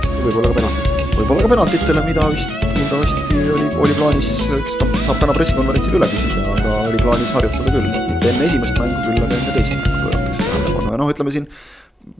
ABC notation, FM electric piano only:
X:1
M:4/4
L:1/16
Q:1/4=110
K:C#m
V:1 name="FM electric piano"
[G,C^Ec]2 z [G,CEc]4- [G,CEc] z2 [G,CEB]4 z2 | [A,EFc]2 z [A,EFc]4- [A,EFc] z2 [A,EFe]4 [A,B,EB]2- | [A,B,EB]2 z [A,B,EB]4- [A,B,EB] z2 [A,B,EB]4 z2 | [A,EFc]2 z [A,EFc]4- [A,EFc] z2 [A,EFc]4 z2 |
[G,C^Ec]2 z [G,CEc]4- [G,CEc] z2 [G,CEc]4 z2 |]